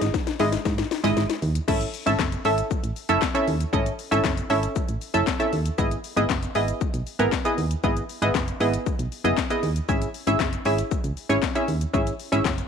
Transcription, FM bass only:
0.01 G#1
0.40 G#1
0.66 G#2
1.04 G#1
1.17 G#1
1.42 D#2
1.68 G#1
2.07 G#1
2.19 F#1
2.45 G#1
2.84 A1
3.09 F#1
3.48 D#2
3.73 G#1
4.12 G#1
4.24 F#1
4.50 G#1
4.89 A1
5.14 F#1
5.53 D#2
5.78 G#1
6.17 G#1
6.30 F#1
6.55 G#1
6.94 B1
7.19 G#1
7.58 D#2
7.84 G#1
8.22 G#1
8.35 F#1
8.60 G#1
8.99 B1
9.24 F#1
9.63 D#2
9.89 G#1
10.27 G#1
10.40 F#1
10.66 G#1
11.04 C#2
11.30 G#1
11.68 D#2
11.94 G#1
12.32 G#1
12.45 F#1

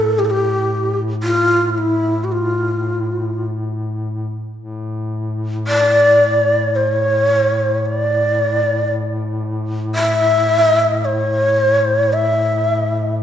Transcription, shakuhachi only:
Already playing: A4
0.19 G4
0.25 A4
0.30 G4
1.23 F4
1.78 E4
2.24 G4
2.32 F4
5.67 D5
6.75 C#5
7.86 D5
9.95 E5
11.05 C#5
12.13 E5

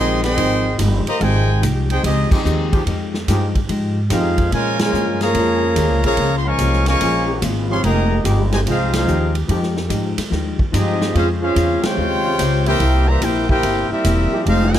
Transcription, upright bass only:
Already playing: A#1
0.37 G#1
0.79 G1
1.07 muted upright bass stroke
1.21 G#1
1.62 C2
2.03 C#2
2.45 D#2
2.86 F2
3.28 G2
3.69 G#2
4.10 F2
4.52 A#2
4.93 G2
5.34 F2
5.76 D#2
5.90 C#2
6.03 A#1
6.17 C#2
6.59 C2
7.00 A#1
7.42 G#1
7.83 F1
8.24 G1
8.66 C2
9.07 D#2
9.48 F2
9.90 G#2
10.17 muted upright bass stroke
10.31 D#2
10.73 G2
11.15 F2
11.56 E2
11.83 muted upright bass stroke
11.97 D#2
12.39 C#2
12.80 C2
13.21 A#1
13.63 G1
13.90 muted upright bass stroke
14.05 E1
14.32 muted upright bass stroke
14.46 F1

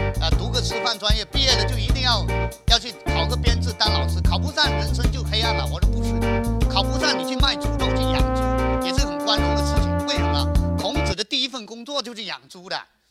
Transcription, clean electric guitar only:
0.55 muted clean electric guitar stroke
0.70 G4 A#4 D5
1.49 G4 A#4 D5
2.28 G4 A#4 D5
3.06 F4 A4 D5
3.69 muted clean electric guitar stroke
3.85 F4 A4 D5
4.64 F4 A4 D5
5.43 F4 A4 D5
6.22 G4 A#4 D5
6.85 muted clean electric guitar stroke
7.01 G4 A#4 D5
7.80 G4 A#4 D5
8.58 G4 A#4 D5
9.37 F4 A4 D5
10.00 muted clean electric guitar stroke
10.16 F4 A4 D5
10.95 F4 A4 D5

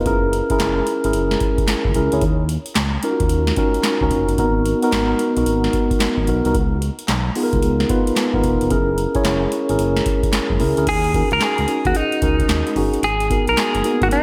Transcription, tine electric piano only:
Already playing: F4 B4
0.06 C#4 E4 G#4 A#4
0.50 C#4 E4 G#4 A#4
1.04 C#4 E4 G#4 A#4
1.95 C#4 E4 G#4 A#4
2.13 C#4 E4 G#4 C#5
3.04 C#4 D#4 F4 A#4
3.11 F#4
3.57 C#4 D#4 F#4 A#4
4.02 C#4 D#4 F#4 A#4
4.38 B3 D#4 F#4 A#4
4.83 B3 D#4 F#4 A#4
5.37 B3 D#4 F#4 A#4
6.28 B3 D#4 F#4 A#4
6.45 B3 D#4 F#4 A#4
7.36 B3 D#4 F4 G#4
7.43 A#4
7.89 B3 D#4 F4 B4
8.34 B3 D#4 F4 A#4
8.70 C#4 E4 G#4 A#4
9.15 C#4 E4 G#4 C#5
9.69 C#4 E4 G#4 A#4
10.60 C#4 E4 G#4 A#4
10.77 C#4 E4 G#4 A#4
11.14 C#4 D#4 F#4 A#4
11.68 C#4 D#4 F#4 G#4
12.22 C#4 D#4 F#4 A#4
12.76 C#4 D#4 F#4 G#4
13.30 B3 D#4 F#4 A#4
13.84 A#3 D#4 F#4 A#4
13.91 B3

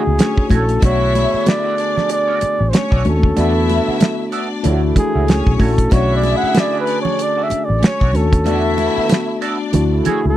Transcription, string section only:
0.18 C#4 C#5
0.81 E4 E5
1.78 D4 D5
2.72 C#4 C#5
3.37 E4 E5
4.33 D4 D5
5.28 C#4 C#5
5.92 E4 E5
6.88 D4 D5
7.81 C#4 C#5
8.46 E4 E5
9.42 D4 D5

